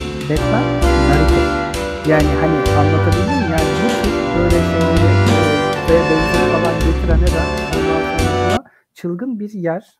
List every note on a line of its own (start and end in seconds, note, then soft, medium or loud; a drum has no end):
0.00 0.34 D2 medium
0.00 0.22 D3 medium
0.00 0.22 A3 medium
0.00 0.23 C4 medium
0.00 0.23 F#4 medium
0.21 ride medium
0.35 0.80 B1 medium
0.35 0.78 F3 medium
0.35 0.68 G3 soft
0.35 0.78 B3 loud
0.35 0.79 B3 medium
0.35 0.78 D4 medium
0.35 0.68 D4 medium
0.35 0.68 F4 medium
0.35 0.79 F4 medium
0.35 0.79 G4 medium
0.35 0.69 B4 medium
0.35 0.79 D5 loud
0.35 kick soft
0.35 ride medium
0.81 1.26 C2 loud
0.81 1.14 G3 medium
0.81 1.25 B3 loud
0.81 1.24 D4 loud
0.81 1.14 D4 medium
0.81 1.26 D4 loud
0.81 1.14 F4 medium
0.81 1.24 F4 loud
0.81 1.26 G4 loud
0.81 1.14 B4 medium
0.81 1.25 B4 loud
0.81 1.25 F5 loud
0.81 kick soft
0.81 hi-hat pedal medium
0.81 ride medium
1.13 ride medium
1.28 1.72 D2 medium
1.28 1.60 G3 medium
1.28 1.71 B3 medium
1.28 1.71 D4 medium
1.28 1.61 D4 medium
1.28 1.72 D4 loud
1.28 1.71 F4 medium
1.28 1.61 F4 medium
1.28 1.72 G4 loud
1.28 1.61 B4 medium
1.28 1.72 B4 loud
1.28 1.72 F5 loud
1.28 kick soft
1.28 ride medium
1.73 2.18 E2 loud
1.73 2.06 G3 medium
1.73 2.45 G3 medium
1.73 2.45 D4 medium
1.73 2.07 D4 medium
1.73 2.45 F4 medium
1.73 2.07 F4 medium
1.73 2.45 B4 loud
1.73 2.07 B4 medium
1.73 kick soft
1.73 hi-hat pedal medium
1.73 ride medium
2.04 2.19 B3 medium
2.04 2.19 D4 medium
2.04 2.20 F4 medium
2.04 2.19 G4 medium
2.04 2.21 G5 loud
2.04 ride medium
2.08 2.21 B4 medium
2.08 2.21 D5 medium
2.19 2.64 D2 loud
2.19 2.52 G3 soft
2.19 3.21 B3 loud
2.19 3.21 D4 medium
2.19 2.53 D4 medium
2.19 3.22 F4 medium
2.19 2.53 F4 medium
2.19 3.21 G4 loud
2.19 3.22 B4 medium
2.19 2.53 B4 medium
2.19 3.22 D5 medium
2.19 3.22 G5 loud
2.19 kick soft
2.19 ride medium
2.65 3.10 G2 loud
2.65 2.98 G3 medium
2.65 2.98 D4 medium
2.65 2.99 F4 medium
2.65 2.99 B4 medium
2.65 kick soft
2.65 hi-hat pedal medium
2.65 ride medium
2.97 3.07 G3 medium
2.97 3.07 D4 medium
2.97 3.07 F4 medium
2.97 3.07 B4 loud
3.12 3.56 F2 medium
3.12 3.44 G3 medium
3.12 3.45 D4 medium
3.12 3.45 F4 medium
3.12 3.46 B4 medium
3.12 kick soft
3.12 ride medium
3.28 3.38 A5 loud
3.40 3.47 G5 medium
3.48 3.53 F5 medium
3.54 4.02 E2 medium
3.54 4.01 D4 medium
3.54 3.59 G5 medium
3.54 kick soft
3.54 hi-hat pedal medium
3.54 ride medium
3.58 3.90 G3 medium
3.58 4.01 B3 medium
3.58 3.91 D4 medium
3.58 3.91 F4 medium
3.58 4.02 F4 medium
3.58 4.01 G4 medium
3.58 3.91 B4 medium
3.58 4.02 B4 medium
3.58 4.02 D5 medium
3.58 4.02 G5 loud
3.74 snare soft
3.88 snare medium
3.88 ride medium
4.03 4.21 D2 medium
4.03 4.36 G3 medium
4.03 4.49 B3 loud
4.03 4.50 D4 medium
4.03 4.36 D4 medium
4.03 4.51 D4 medium
4.03 4.50 F4 loud
4.03 4.37 F4 medium
4.03 4.37 B4 medium
4.03 4.51 B4 medium
4.03 4.51 F5 loud
4.03 kick soft
4.03 ride medium
4.07 4.51 G4 medium
4.19 4.33 B1 medium
4.34 4.48 G1 medium
4.50 4.95 F2 loud
4.50 4.96 F3 medium
4.50 4.83 G3 medium
4.50 4.96 B3 medium
4.50 4.97 D4 medium
4.50 4.83 D4 medium
4.50 4.96 E4 medium
4.50 4.83 F4 medium
4.50 4.97 G4 medium
4.50 4.97 B4 medium
4.50 4.84 B4 medium
4.50 4.97 E5 loud
4.50 kick soft
4.50 hi-hat pedal medium
4.50 ride medium
4.80 4.91 G3 loud
4.80 4.91 D4 medium
4.80 4.91 F4 loud
4.80 4.91 B4 loud
4.80 ride medium
4.96 5.41 G2 loud
4.96 5.29 G3 medium
4.96 5.27 B3 medium
4.96 5.27 D4 medium
4.96 5.29 D4 medium
4.96 5.28 D4 loud
4.96 5.27 F4 medium
4.96 5.29 F4 medium
4.96 5.28 G4 loud
4.96 5.27 B4 loud
4.96 5.30 B4 medium
4.96 5.28 F5 loud
4.96 kick soft
4.96 ride medium
5.26 5.74 B3 medium
5.26 5.73 D4 loud
5.26 5.73 F4 loud
5.26 5.73 G4 loud
5.26 5.74 B4 loud
5.26 5.73 D5 loud
5.26 5.74 G5 loud
5.26 snare medium
5.26 ride medium
5.41 5.86 E2 medium
5.41 5.74 G3 medium
5.41 5.75 D4 medium
5.41 5.75 F4 medium
5.41 5.75 B4 medium
5.41 hi-hat pedal medium
5.73 7.02 C3 loud
5.73 7.02 F#3 medium
5.73 7.02 A3 loud
5.73 7.03 F#4 loud
5.73 7.02 C5 loud
5.73 7.03 D5 loud
5.73 7.03 A5 loud
5.73 ride medium
5.86 6.05 D2 medium
5.86 6.20 D3 medium
5.86 6.08 A3 medium
5.86 6.21 A3 medium
5.86 6.21 C4 soft
5.86 6.08 D4 medium
5.86 6.08 F#4 medium
5.86 6.21 F#4 medium
5.86 6.08 C5 medium
5.86 kick soft
5.86 ride medium
6.03 6.18 C2 medium
6.19 6.33 A1 medium
6.32 6.78 A1 loud
6.32 6.66 D3 medium
6.32 6.54 A3 medium
6.32 6.66 A3 medium
6.32 6.67 C4 medium
6.32 6.54 D4 loud
6.32 6.54 F#4 loud
6.32 6.67 F#4 medium
6.32 6.54 C5 loud
6.32 kick soft
6.32 hi-hat pedal medium
6.32 ride medium
6.64 ride medium
6.80 7.25 C2 loud
6.80 7.13 D3 medium
6.80 7.13 A3 medium
6.80 7.13 C4 medium
6.80 7.14 F#4 medium
6.80 kick soft
6.80 ride medium
7.11 kick medium
7.26 7.71 D2 loud
7.26 7.65 C3 medium
7.26 7.59 D3 medium
7.26 7.65 F#3 medium
7.26 7.59 A3 medium
7.26 7.65 A3 medium
7.26 7.59 C4 medium
7.26 7.59 F#4 medium
7.26 7.67 F#4 medium
7.26 7.67 C5 medium
7.26 7.67 D5 medium
7.26 7.67 A5 loud
7.26 kick soft
7.26 hi-hat pedal medium
7.26 ride medium
7.57 ride medium
7.70 8.17 E2 medium
7.70 8.04 E3 medium
7.70 8.05 B3 soft
7.70 8.18 B3 loud
7.70 8.19 D4 loud
7.70 8.05 D4 medium
7.70 8.19 G4 loud
7.70 7.73 F#5 medium
7.70 kick soft
7.70 ride medium
7.74 8.20 E4 medium
7.74 8.05 G4 medium
7.74 8.21 B4 medium
7.74 8.20 D5 medium
7.74 8.20 G5 loud
8.18 8.57 F#2 loud
8.18 8.50 E3 medium
8.18 8.50 B3 medium
8.18 8.57 B3 loud
8.18 8.51 D4 medium
8.18 8.57 D4 loud
8.18 8.57 F#4 medium
8.18 8.51 G4 medium
8.18 8.57 B4 medium
8.18 8.57 D5 loud
8.18 kick soft
8.18 hi-hat pedal medium
8.18 ride medium
8.22 8.57 E4 medium
8.22 8.57 F#5 loud
8.50 snare medium
8.50 ride medium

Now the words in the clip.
Batman, Naruto. Yani hani anlatabildim mi? Yani bu tür böyle şeyleri e, ve benzeri falan getiren neden ondan sonracıma çılgın bir yer.